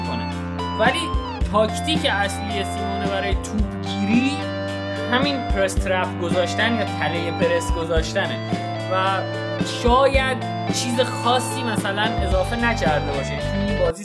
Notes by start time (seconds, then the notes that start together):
Already playing: F2 F3 C4 D4 A4 A5
0.04 D4 D5, closed hi-hat
0.32 F3, closed hi-hat
0.59 D4 A4 B5, closed hi-hat
0.85 C4 C6, snare, closed hi-hat
1.14 F3 B4, kick, closed hi-hat
1.40 F2 F3 D5, kick, closed hi-hat
1.69 C4 F5, closed hi-hat
1.95 A4 C5 G5, snare, closed hi-hat
2.23 D4 D5, closed hi-hat
2.50 F3 F5, closed hi-hat
2.77 D4 A4, closed hi-hat
3.04 C4, snare, closed hi-hat
3.32 F3 B4, kick, closed hi-hat
3.58 G2 B3 G4 D5, kick, closed hi-hat
3.86 B3 G5, closed hi-hat
4.12 G4 G5, snare, closed hi-hat
4.16 B4
4.39 F4 D5, closed hi-hat
4.44 D5
4.68 F3, closed hi-hat
4.96 F4 A4, closed hi-hat
5.21 B3 F5, snare, closed hi-hat
5.49 F3 B4, kick, closed hi-hat
5.76 G2 D5, kick, closed hi-hat
6.04 B3, closed hi-hat
6.31 G4 B4 F5, snare, closed hi-hat
6.59 F4 D5, closed hi-hat
6.86 F3 G5, closed hi-hat
7.13 F4 A4, closed hi-hat
7.40 B3 B5, snare, closed hi-hat
7.68 F3 B4, kick, closed hi-hat
7.96 A2 F3 D4 A4 D5, kick, closed hi-hat
8.24 C4 E5, closed hi-hat
8.50 A4 C5 F5, snare, closed hi-hat
8.76 D4 D5 E5
8.80 closed hi-hat
9.04 F3 D5, closed hi-hat
9.33 D4 A4, closed hi-hat
9.59 C4 C5, snare, closed hi-hat
9.86 F3 B4, kick, closed hi-hat
10.12 A2 C4 D5, kick, closed hi-hat
10.41 C4 F5, closed hi-hat
10.67 A4 C5 G5, snare, closed hi-hat
10.95 D4 D5 A5, closed hi-hat
11.23 F3, closed hi-hat
11.50 D4 A4, closed hi-hat
11.78 C4, snare, closed hi-hat
12.03 F3 B4 F5, snare
12.18 floor tom
12.31 G1 G3 B3 A4 D5 G5, kick, crash
12.40 G5
12.47 G5
12.55 G3 G5, closed hi-hat
12.60 G1 G5
12.70 G5
12.79 G5
12.86 G1 B3 B4 G5, snare, closed hi-hat
12.94 G5
13.01 G5
13.09 E5 G5
13.14 D2 A4 D5, closed hi-hat
13.38 B3 D5, closed hi-hat
13.43 G1 D5
13.55 D5
13.61 D5
13.68 G1 A4 D5, closed hi-hat
13.77 D5
13.86 D5